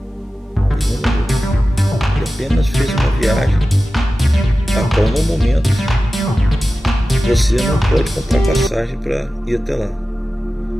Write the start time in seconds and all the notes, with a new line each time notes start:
0.57 G1 G2, kick
0.70 D3
0.81 G1, open hi-hat
1.05 A#3, kick, clap
1.29 G1 C3, open hi-hat
1.43 G3
1.53 A#2, kick
1.77 G2 G3, open hi-hat
1.91 G2
2.02 G2, kick, clap
2.16 D3
2.26 open hi-hat
2.50 G1 A#3, kick
2.74 G1 C3, open hi-hat
2.88 G3
2.99 A#2, kick, clap
3.23 G1 G3, open hi-hat
3.36 G2
3.47 G2, kick
3.61 D3
3.71 G2, open hi-hat
3.95 A#3, kick, clap
4.09 G1
4.19 D2 C3, open hi-hat
4.33 G3
4.44 G1 A#2, kick
4.68 G1 G3, open hi-hat
4.82 G2
4.92 G2, kick, clap
5.06 D3
5.16 G1, open hi-hat
5.40 A#3, kick
5.65 G2 C3, open hi-hat
5.78 G3
5.89 A#2, kick, clap
6.13 G3, open hi-hat
6.27 G2
6.37 G1 G2, kick
6.51 D3
6.61 G1, open hi-hat
6.86 A#3, kick, clap
7.10 G1 C3, open hi-hat
7.24 G3
7.34 A#2, kick
7.58 G3, open hi-hat
7.72 A#1 G2
7.82 G2, kick, clap
7.96 D3
8.07 open hi-hat
8.31 G1 G3 A#3 G4, kick, closed hi-hat
8.45 closed hi-hat
8.55 G1 C3, open hi-hat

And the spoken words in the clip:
Ele não morreu. Ele apenas fez uma viagem, a qual no momento você não pode comprar passagem para ir até lá.